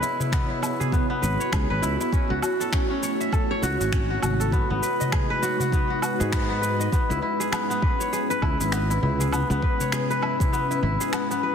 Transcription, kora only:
Already playing: B3 G#4 B4 C#5
0.02 E4
0.20 E4
0.32 B3
0.50 E4
0.62 E4
0.80 G#4
0.92 B3
1.10 B3
1.22 B4
1.40 C#5
1.52 G#4
1.70 B4
1.82 E4
2.00 E4
2.13 C#4
2.30 F#4
2.43 F#4
2.60 A4
2.73 C#4
2.90 C#4
3.03 C#5
3.20 E5
3.33 A4
3.51 C#5
3.63 F#4
3.81 F#4
3.93 C#4
4.10 F#4
4.23 F#4
4.40 A4
4.52 B3
4.70 B3
4.82 B4
5.00 D#5
5.12 G#4
5.30 B4
5.42 F#4
5.60 F#4
5.73 B3
5.90 F#4
6.02 F#4
6.20 G#4
6.32 B3
6.50 B3
6.62 B4
6.79 D#5
6.92 B3
7.10 E4
7.22 E4
7.40 G#4
7.52 B3
7.70 B3
7.82 B4
8.00 C#5
8.13 G#4
8.30 B4
8.43 E4
8.60 E4
8.72 B3
8.90 E4
9.03 E4
9.20 G#4
9.33 B3
9.50 B3
9.63 B4
9.81 C#5
9.93 G#4
10.10 B4
10.23 E4
10.40 E4
10.53 B3
10.71 E4
10.83 E4
11.00 G#4
11.13 B3
11.31 B3
11.43 B4

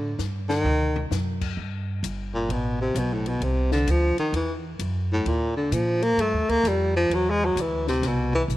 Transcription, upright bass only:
Already playing: A2
0.19 G2
0.64 D2
1.11 F#2
1.57 G2
2.03 G1
2.48 A1
2.94 B1
3.41 C2
3.87 D2
4.17 muted upright bass stroke
4.32 E2
4.79 F#2
5.25 D#2
5.72 A#2
6.17 G2
6.33 D#2
6.49 D2
6.63 F2
7.10 E2
7.56 D2
8.02 C2
8.48 B1

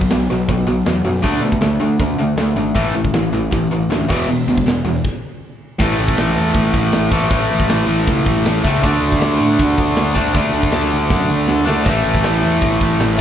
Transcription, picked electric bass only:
0.13 B1
0.31 B1
0.49 B1
0.68 B1
0.87 E2
1.05 F#2
1.24 D2
1.40 B2
1.60 D2
1.80 D3
1.99 D2
2.17 D2
2.37 D2
2.56 G#1
2.75 A1
2.95 A1
3.12 A1
3.32 A1
3.52 A1
3.70 A1
3.89 D2
4.10 E1
4.29 E1
4.47 D2
4.66 E1
4.85 E2
5.79 A1
5.99 A1
6.17 A1
6.37 E2
6.55 A1
6.73 A1
6.94 A1
7.12 A1
7.30 A1
7.51 A1
7.69 A1
7.87 A1
8.08 C#2
8.26 A1
8.45 A1
8.64 C#2
8.84 D2
9.01 D2
9.19 D2
9.41 A2
9.59 D2
9.78 D2
9.98 D2
10.16 D2
10.34 D2
10.53 D2
10.72 D2
10.93 D2
11.11 F#2
11.30 D2
11.50 D2
11.69 D2
11.86 A1
12.04 A1
12.25 A1
12.43 E2
12.62 A1
12.82 A1
13.00 A1

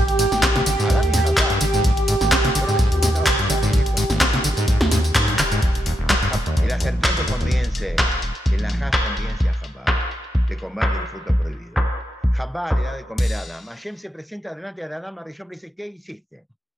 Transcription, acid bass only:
0.19 G#2
0.32 G#1
0.43 C4
0.56 C3
0.66 D3
0.79 G#2
1.13 G#2
1.50 G2
1.61 D3
1.74 G#2
1.84 G#2
2.08 G#2
2.21 G#1
2.32 C4
2.45 C3
2.55 D3
2.68 G#2
2.79 G#2
3.02 G#2
3.39 G2
3.50 D3
3.63 G#2
3.73 G#2
3.97 G#2
4.10 G#1
4.21 C4
4.34 C3
4.44 D3
4.57 G#2
4.91 G#2
5.28 G2
5.39 D3
5.52 G#2
5.62 D#2
5.86 D#2
5.99 D#1
6.10 G3
6.22 G2
6.33 G#2
6.46 D#2
6.80 D#2
7.17 D2
7.28 G#2
7.41 D#2

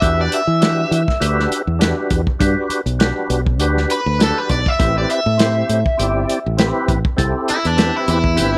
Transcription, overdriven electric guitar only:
Already playing: E5
0.21 D5
0.34 E5
3.91 B4
4.22 A4
4.38 B4
4.51 D5
4.68 E5
4.98 D5
5.11 E5
7.49 E4
7.67 D4
7.97 E4
8.10 E4

